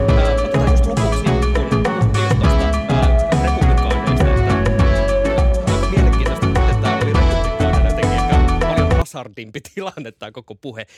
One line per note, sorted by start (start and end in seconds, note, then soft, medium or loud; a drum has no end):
0.00 4.46 G#3 medium
0.00 2.41 A3 medium
0.00 2.41 C#4 medium
0.00 1.56 C#5 loud
0.08 0.44 A1 loud
0.08 0.25 E3 loud
0.08 0.32 E3 loud
0.08 0.25 A3 medium
0.08 0.25 C#4 medium
0.08 0.32 E4 loud
0.08 0.25 G#4 loud
0.08 kick loud
0.08 high agogo medium
0.08 shaker medium
0.25 shaker medium
0.38 high agogo medium
0.38 shaker medium
0.54 0.87 B1 loud
0.54 0.67 E3 medium
0.54 0.65 G#3 medium
0.54 0.67 A3 medium
0.54 0.68 C#4 medium
0.54 0.65 G#4 medium
0.54 0.68 G#4 medium
0.54 cross-stick medium
0.54 shaker soft
0.67 kick medium
0.67 high agogo medium
0.67 low woodblock medium
0.67 shaker medium
0.84 shaker medium
0.97 1.20 A1 medium
0.97 1.13 E3 medium
0.97 1.10 E3 medium
0.97 1.13 A3 medium
0.97 1.13 C#4 medium
0.97 1.10 E4 loud
0.97 1.13 G#4 medium
0.97 open hi-hat medium
0.97 shaker medium
1.12 high agogo medium
1.12 shaker medium
1.26 1.62 B1 loud
1.26 1.42 E3 medium
1.26 1.39 F#3 medium
1.26 1.42 A3 medium
1.26 1.42 C#4 medium
1.26 1.39 F#4 loud
1.26 1.43 G#4 loud
1.26 shaker medium
1.42 high agogo medium
1.42 shaker medium
1.55 1.69 E3 medium
1.55 1.69 E4 medium
1.55 cross-stick medium
1.55 shaker medium
1.71 1.82 A1 medium
1.71 1.85 E3 medium
1.71 1.85 A3 medium
1.71 1.85 C#4 medium
1.71 1.85 G#4 medium
1.71 high agogo medium
1.71 shaker soft
1.85 1.98 F#3 medium
1.85 1.98 F#4 medium
1.85 cross-stick loud
1.85 low woodblock medium
1.85 shaker medium
2.01 2.12 A1 medium
2.01 mid tom loud
2.01 shaker medium
2.14 2.27 F#3 loud
2.14 2.27 F#4 loud
2.14 mid tom medium
2.14 open hi-hat medium
2.14 high agogo medium
2.14 shaker medium
2.30 2.41 B1 medium
2.30 cross-stick loud
2.30 mid tom loud
2.30 shaker medium
2.43 2.79 C#2 loud
2.43 4.48 C#3 medium
2.43 2.60 E3 loud
2.43 2.67 E3 loud
2.43 2.60 B3 medium
2.43 4.48 B3 medium
2.43 2.60 C#4 medium
2.43 7.10 E4 medium
2.43 2.67 E4 loud
2.43 2.60 G#4 loud
2.43 3.35 E5 loud
2.43 kick loud
2.43 high agogo medium
2.43 shaker medium
2.60 shaker medium
2.73 high agogo medium
2.73 shaker medium
2.89 3.23 B1 loud
2.89 3.03 E3 medium
2.89 3.00 G#3 medium
2.89 3.03 B3 medium
2.89 3.03 C#4 medium
2.89 3.00 G#4 medium
2.89 3.03 G#4 medium
2.89 shaker soft
3.02 kick medium
3.02 high agogo medium
3.02 low woodblock medium
3.02 shaker medium
3.19 shaker medium
3.32 3.55 C#2 loud
3.32 3.48 E3 medium
3.32 3.45 E3 medium
3.32 3.48 B3 medium
3.32 3.48 C#4 medium
3.32 3.45 E4 medium
3.32 3.48 G#4 medium
3.32 3.93 F#5 loud
3.32 cross-stick medium
3.32 open hi-hat medium
3.32 shaker medium
3.47 high agogo medium
3.47 shaker medium
3.61 3.97 B1 loud
3.61 3.78 E3 medium
3.61 3.75 F#3 medium
3.61 3.78 B3 medium
3.61 3.78 C#4 medium
3.61 3.75 F#4 loud
3.61 3.78 G#4 loud
3.61 kick loud
3.61 shaker medium
3.77 high agogo medium
3.77 shaker medium
3.90 4.04 E3 medium
3.90 4.04 E4 medium
3.90 4.21 E5 loud
3.90 cross-stick medium
3.90 shaker medium
4.06 4.17 B1 loud
4.06 4.20 E3 medium
4.06 4.20 B3 medium
4.06 4.20 C#4 medium
4.06 4.21 G#4 medium
4.06 high agogo medium
4.06 shaker soft
4.20 4.43 C#2 loud
4.20 4.63 F#3 medium
4.20 4.63 F#4 loud
4.20 4.34 C#5 medium
4.20 kick loud
4.20 cross-stick loud
4.20 low woodblock medium
4.20 shaker medium
4.36 mid tom loud
4.36 shaker medium
4.49 4.73 F#1 loud
4.49 4.77 E3 loud
4.49 7.12 F#3 medium
4.49 4.77 A3 medium
4.49 7.12 C#4 medium
4.49 4.77 C#4 medium
4.49 4.77 F#4 loud
4.49 9.02 A4 medium
4.49 6.23 C#5 loud
4.49 high agogo medium
4.49 shaker medium
4.65 cross-stick loud
4.65 mid tom loud
4.65 shaker medium
4.79 5.26 F#1 loud
4.79 4.95 E3 medium
4.79 5.03 E3 loud
4.79 4.95 A3 medium
4.79 4.95 C#4 medium
4.79 5.03 E4 loud
4.79 4.96 F#4 loud
4.79 kick loud
4.79 high agogo medium
4.79 shaker medium
4.95 shaker medium
5.08 high agogo medium
5.08 shaker medium
5.24 5.58 A1 medium
5.24 5.38 E3 medium
5.24 5.38 A3 medium
5.24 5.35 A3 medium
5.24 5.38 C#4 medium
5.24 5.38 F#4 medium
5.24 5.35 A4 loud
5.24 shaker soft
5.38 kick medium
5.38 high agogo medium
5.38 low woodblock medium
5.38 shaker medium
5.54 shaker medium
5.67 5.90 F#1 medium
5.67 5.83 E3 medium
5.67 5.80 E3 medium
5.67 5.84 A3 medium
5.67 5.84 C#4 medium
5.67 5.80 E4 loud
5.67 5.84 F#4 medium
5.67 open hi-hat medium
5.67 shaker medium
5.83 high agogo medium
5.83 shaker medium
5.97 6.32 A1 loud
5.97 6.13 E3 medium
5.97 6.10 F#3 medium
5.97 6.13 A3 medium
5.97 6.13 C#4 medium
5.97 6.10 F#4 medium
5.97 6.13 F#4 loud
5.97 kick loud
5.97 shaker medium
6.13 high agogo medium
6.13 shaker medium
6.26 6.39 E3 medium
6.26 6.39 E4 medium
6.26 cross-stick medium
6.26 shaker medium
6.42 6.65 F#1 medium
6.42 6.56 E3 medium
6.42 6.56 A3 medium
6.42 6.56 C#4 medium
6.42 6.56 F#4 medium
6.42 high agogo medium
6.42 shaker soft
6.55 6.69 F#3 medium
6.55 6.69 F#4 loud
6.55 kick loud
6.55 cross-stick loud
6.55 low woodblock medium
6.55 shaker medium
6.72 mid tom loud
6.72 shaker medium
6.85 7.01 E3 medium
6.85 6.98 F#3 loud
6.85 7.01 A3 medium
6.85 7.01 C#4 medium
6.85 6.98 F#4 loud
6.85 7.01 F#4 medium
6.85 high agogo medium
6.85 shaker medium
7.01 cross-stick medium
7.01 mid tom loud
7.01 shaker medium
7.14 7.50 E1 loud
7.14 7.31 E3 loud
7.14 9.02 E3 medium
7.14 7.38 E3 loud
7.14 9.02 B3 medium
7.14 7.31 B3 medium
7.14 9.02 D4 medium
7.14 7.31 D4 medium
7.14 7.38 E4 loud
7.14 7.31 A4 loud
7.14 8.06 E5 loud
7.14 kick loud
7.14 high agogo medium
7.14 shaker medium
7.31 shaker medium
7.44 high agogo medium
7.44 shaker medium
7.60 7.93 E1 medium
7.60 7.73 E3 medium
7.60 7.71 F#3 medium
7.60 7.73 B3 medium
7.60 7.73 D4 medium
7.60 7.71 F#4 medium
7.60 7.73 A4 medium
7.60 shaker soft
7.73 kick medium
7.73 high agogo medium
7.73 low woodblock medium
7.73 shaker medium
7.90 shaker medium
8.02 8.26 F#1 medium
8.02 8.19 E3 medium
8.02 8.16 E3 medium
8.02 8.19 B3 medium
8.02 8.19 D4 medium
8.02 8.16 E4 medium
8.02 8.19 A4 medium
8.02 8.64 F#5 loud
8.02 cross-stick medium
8.02 open hi-hat medium
8.02 shaker medium
8.18 high agogo medium
8.18 shaker medium
8.32 8.67 E1 loud
8.32 8.48 E3 medium
8.32 8.45 F#3 medium
8.32 8.48 B3 medium
8.32 8.48 D4 medium
8.32 8.45 F#4 loud
8.32 8.48 A4 loud
8.32 kick loud
8.32 shaker medium
8.48 high agogo medium
8.48 shaker medium
8.61 8.74 E3 medium
8.61 8.74 E4 medium
8.61 8.92 E5 loud
8.61 cross-stick medium
8.61 shaker medium
8.77 8.88 E1 loud
8.77 8.91 E3 medium
8.77 8.91 B3 medium
8.77 8.91 D4 medium
8.77 8.91 A4 medium
8.77 high agogo medium
8.77 shaker soft
8.91 9.02 F#1 loud
8.91 9.02 F#3 loud
8.91 9.02 F#4 loud
8.91 9.02 B4 medium
8.91 kick loud
8.91 cross-stick loud
8.91 low woodblock medium
8.91 shaker medium